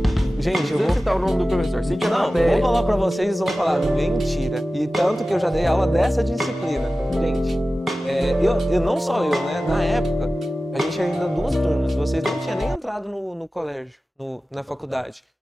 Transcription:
Already playing: sub bass F1, tine electric piano G3 A3 C4 E4 A4
0.05 kick
0.17 sub bass E1, kick, closed hi-hat
0.53 cross-stick, closed hi-hat
0.77 closed hi-hat
0.89 sub bass F#1, kick, closed hi-hat
1.24 sub bass F1, tine electric piano F3 C4 G4, closed hi-hat
1.29 tine electric piano A4 E5
1.49 closed hi-hat
1.63 closed hi-hat
2.01 cross-stick, closed hi-hat
2.34 sub bass F1, tine electric piano F3 F4 A4, closed hi-hat
2.39 tine electric piano C5 C#5
2.47 tine electric piano D5
2.74 closed hi-hat
3.11 closed hi-hat
3.46 cross-stick, closed hi-hat
3.66 tine electric piano F3 F4 A4
3.72 tine electric piano C5 D5
3.80 sub bass D#1, tine electric piano D#3 D#4 F4, closed hi-hat
3.86 tine electric piano G4 D5
4.20 closed hi-hat
4.42 closed hi-hat
4.56 closed hi-hat
4.94 cross-stick, closed hi-hat
5.17 tine electric piano C5 F5
5.28 tine electric piano D5 G5, closed hi-hat
5.52 sub bass D1, tine electric piano A#4 D#5
5.63 sub bass C2, tine electric piano C3 C4 E4, closed hi-hat
5.68 tine electric piano A#4 D5
6.03 closed hi-hat
6.38 cross-stick, closed hi-hat
6.62 tine electric piano D5 G5, closed hi-hat
6.74 sub bass F#1, tine electric piano A#4 E5, open hi-hat
6.99 tine electric piano G4 C5
7.10 sub bass F1, tine electric piano F3 C4 G4, closed hi-hat
7.15 tine electric piano A4 E5
7.34 closed hi-hat
7.49 closed hi-hat
7.86 cross-stick, closed hi-hat
8.19 sub bass F1, tine electric piano F3 F4 A4, closed hi-hat
8.25 tine electric piano C5 C#5
8.33 tine electric piano D5
8.59 closed hi-hat
8.96 tine electric piano F5 A#5, closed hi-hat
9.18 tine electric piano G5 C6
9.31 tine electric piano E5 A5, cross-stick, closed hi-hat
9.55 tine electric piano C5 F5
9.65 sub bass D#1, tine electric piano D#3 D#4 F4, open hi-hat
9.71 tine electric piano G4 C#5
9.79 tine electric piano D5
10.05 closed hi-hat
10.41 closed hi-hat
10.79 cross-stick, closed hi-hat
11.02 tine electric piano D5 G5
11.13 tine electric piano C5 F5, closed hi-hat
11.37 sub bass D1, tine electric piano A#4 D#5
11.49 sub bass C2, tine electric piano C3 C4 E4, closed hi-hat
11.54 tine electric piano A#4 D5
11.89 closed hi-hat
12.24 tine electric piano E5 A#5, cross-stick, closed hi-hat
12.47 tine electric piano E5 A5, closed hi-hat
12.60 sub bass F#1, tine electric piano D5 G5, closed hi-hat

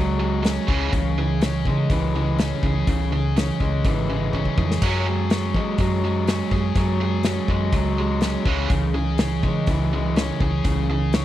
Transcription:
Already playing: fingered electric bass C#2, overdriven electric guitar F#3 G#3 C#4 G#4
0.19 overdriven electric guitar F#3 G#3
0.43 overdriven electric guitar F#3 G#3 C#4, snare, open hi-hat
0.67 fingered electric bass C#2, overdriven electric guitar C#3 E3 G#3, kick
0.92 fingered electric bass C#2, overdriven electric guitar C#3 E3, kick, open hi-hat
1.18 overdriven electric guitar C#3 E3 G#4
1.41 overdriven electric guitar C#3 E3 C#4, snare, open hi-hat
1.65 fingered electric bass C#3, overdriven electric guitar C#3 E3 G#3, kick
1.90 fingered electric bass C#2, overdriven electric guitar C#3 E3, kick, open hi-hat
2.15 overdriven electric guitar C#3 E3 G#3
2.38 overdriven electric guitar C#3 E3 C#4, snare, open hi-hat
2.63 fingered electric bass C#2, overdriven electric guitar C#3 E3 G#4, kick
2.87 fingered electric bass C#2, overdriven electric guitar C#3 E3, kick, open hi-hat
3.12 overdriven electric guitar C#3 E3 G#4
3.36 overdriven electric guitar C#3 E3 C#4, snare, open hi-hat
3.60 fingered electric bass C#2, overdriven electric guitar C#3 E3 G#3, kick
3.84 fingered electric bass G#1, overdriven electric guitar C#3 E3, kick, open hi-hat
4.10 overdriven electric guitar C#3 E3 G#3
4.33 overdriven electric guitar C#3 E3 C#4, kick
4.45 kick
4.58 fingered electric bass F2, overdriven electric guitar C#3 E3 G#4, kick
4.71 snare
4.82 fingered electric bass F#2, overdriven electric guitar F#3 G#3 C#4, kick, open hi-hat, crash
5.06 overdriven electric guitar F#3 G#3 G#4
5.30 overdriven electric guitar F#3 G#3 C#4, snare, open hi-hat
5.54 fingered electric bass F#3, overdriven electric guitar F#3 G#3, kick
5.78 fingered electric bass F#2, overdriven electric guitar F#3 G#3, kick, open hi-hat
6.04 overdriven electric guitar F#3 G#3
6.27 overdriven electric guitar F#3 G#3 C#4, snare, open hi-hat
6.51 fingered electric bass F#2, overdriven electric guitar F#3 G#3 G#4, kick
6.75 fingered electric bass F#2, overdriven electric guitar F#3 G#3, kick, open hi-hat
7.00 overdriven electric guitar F#3 G#3 G#4
7.23 overdriven electric guitar F#3 G#3 C#4, snare, open hi-hat
7.48 fingered electric bass F#2, overdriven electric guitar F#3 G#3, kick
7.72 fingered electric bass C#2, overdriven electric guitar F#3 G#3, kick, open hi-hat
7.97 overdriven electric guitar F#3 G#3
8.21 overdriven electric guitar F#3 G#3 C#4, snare, open hi-hat
8.45 fingered electric bass C#2, overdriven electric guitar C#3 E3 G#3, kick
8.70 fingered electric bass C#2, overdriven electric guitar C#3 E3, kick, open hi-hat
8.94 overdriven electric guitar C#3 E3 G#4
9.18 overdriven electric guitar C#3 E3 C#4, snare, open hi-hat
9.43 fingered electric bass C#3, overdriven electric guitar C#3 E3 G#3, kick
9.67 fingered electric bass C#2, overdriven electric guitar C#3 E3, kick, open hi-hat
9.93 overdriven electric guitar C#3 E3 G#3
10.16 overdriven electric guitar C#3 E3 C#4, snare, open hi-hat
10.40 fingered electric bass C#2, overdriven electric guitar C#3 E3 G#4, kick
10.64 fingered electric bass C#2, overdriven electric guitar C#3 E3, kick, open hi-hat
10.90 overdriven electric guitar C#3 E3 G#4
11.13 overdriven electric guitar C#3 E3 C#4, snare, open hi-hat

